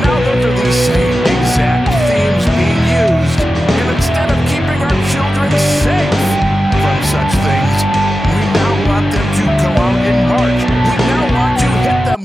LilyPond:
<<
  \new Staff \with { instrumentName = "Soft synth lead" } { \time 4/4 \key g \major \tempo 4 = 98 b'2 fis''4 d''4 | e''4. d''8 e''4. r8 | r4 d''4 g''4. a''8 | g''8 a''4. r4. e''8 |
d''4. a''4. fis''4 | }
  \new Staff \with { instrumentName = "Distorted electric guitar" } { \clef bass \time 4/4 \key g \major <b, fis b>8 <fis b>8 <b, fis b>8 <fis b>8 <b, fis b>8 <fis b>8 <b, fis b>8 <fis b>8 | <e, b, e>8 <b, e>8 <e, b, e>8 <b, e>8 <e, b, e>8 <b, e>8 <e, b, e>8 <b, e>8 | <g, d g>8 <d g>8 <g, d g>8 <d g>8 <g, d g>8 <d g>8 <g, d g>8 <d g>8 | <g, d g>8 <d g>8 <g, d g>8 <d g>8 <g, d g>8 <d g>8 <g, d g>8 <d g>8 |
<b, fis b>8 <fis b>8 <b, fis b>8 <fis b>8 <b, fis b>8 <fis b>8 <b, fis b>8 <fis b>8 | }
  \new Staff \with { instrumentName = "Fingered electric bass" } { \clef bass \time 4/4 \key g \major b,,8 b,,8 b,,8 b,,8 b,,8 b,,8 b,,8 fis,,8 | e,,8 e,,8 e,,8 e,,8 e,,8 e,,8 e,,8 fis,,8 | g,,8 g,,8 g,,8 g,,8 g,,8 g,,8 g,,8 d,8 | g,,8 g,,8 g,,8 g,,8 g,,8 g,,8 g,,8 d,8 |
b,,8 b,,8 b,,8 b,,8 b,,8 b,,8 b,,8 fis,,8 | }
  \new DrumStaff \with { instrumentName = "Drums" } \drummode { \time 4/4 <cymc bd>4 cymc8 bd16 sn16 <cymc sn>8 bd8 <cymc bd>4 | <cymc bd>4 cymc8 bd16 sn16 <cymc sn>8 bd8 <cymc bd>4 | <cymc bd>4 cymc8 bd16 sn16 <cymc sn>8 bd8 <cymc bd>4 | <cymc bd>4 cymc8 bd16 sn16 <cymc sn>8 bd8 <cymc bd>4 |
<cymc bd>4 cymc8 bd16 sn16 <cymc sn>8 bd8 <cymc bd>4 | }
>>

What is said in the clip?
now those are the same exact themes being used. And instead of keeping our children safe from such things, we now want them to go out and march. We now want to hit them